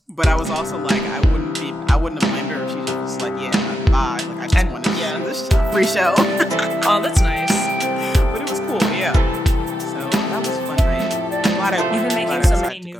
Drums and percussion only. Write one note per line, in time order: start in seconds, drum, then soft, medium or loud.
0.23 kick loud
0.23 closed hi-hat medium
0.45 snare soft
0.56 closed hi-hat medium
0.89 snare loud
0.89 closed hi-hat medium
1.23 kick loud
1.55 closed hi-hat medium
1.89 kick medium
1.89 closed hi-hat medium
2.20 snare loud
2.20 closed hi-hat medium
2.87 closed hi-hat medium
3.20 closed hi-hat medium
3.53 snare loud
3.53 closed hi-hat medium
3.87 kick loud
4.19 closed hi-hat medium
4.52 kick medium
4.52 closed hi-hat medium
4.84 snare loud
4.84 closed hi-hat medium
5.51 kick loud
5.51 closed hi-hat medium
5.51 shaker medium
5.72 snare soft
5.72 shaker medium
5.83 closed hi-hat medium
5.83 shaker medium
6.04 shaker soft
6.16 snare loud
6.16 closed hi-hat medium
6.16 shaker medium
6.37 shaker medium
6.50 shaker medium
6.70 shaker soft
6.83 closed hi-hat loud
6.83 shaker medium
7.03 shaker medium
7.16 kick medium
7.16 shaker medium
7.16 shaker soft
7.37 shaker soft
7.48 snare loud
7.48 closed hi-hat medium
7.48 shaker medium
7.69 shaker soft
7.80 closed hi-hat medium
7.80 shaker medium
7.80 shaker soft
8.02 shaker medium
8.15 kick loud
8.15 closed hi-hat medium
8.15 shaker medium
8.35 shaker medium
8.47 closed hi-hat medium
8.47 shaker medium
8.68 shaker soft
8.80 snare loud
8.80 closed hi-hat medium
8.80 shaker medium
9.01 shaker medium
9.14 kick loud
9.14 shaker medium
9.34 shaker soft
9.46 kick medium
9.46 closed hi-hat loud
9.46 shaker medium
9.67 shaker medium
9.80 shaker medium
9.80 shaker soft
10.00 shaker soft
10.12 snare loud
10.12 closed hi-hat medium
10.12 shaker medium
10.33 shaker soft
10.44 closed hi-hat medium
10.44 shaker medium
10.44 shaker soft
10.65 shaker soft
10.78 kick loud
10.78 closed hi-hat medium
10.78 shaker medium
10.99 snare soft
10.99 shaker medium
11.11 closed hi-hat medium
11.11 shaker medium
11.32 shaker soft
11.44 snare loud
11.44 closed hi-hat medium
11.44 shaker medium
11.65 shaker medium
11.78 shaker medium
11.98 shaker soft
12.10 closed hi-hat loud
12.10 shaker medium
12.30 shaker soft
12.43 kick medium
12.43 shaker medium
12.43 shaker soft
12.64 shaker medium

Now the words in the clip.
But I was also like, I wouldn't be, I wouldn't have blamed her if she just was like, yeah, bye. Like I just want to yeah. see this sh- free show. Oh, that's nice. but it was cool, yeah. So that was a fun night. I'm glad I went. You've been I'm making so many new go.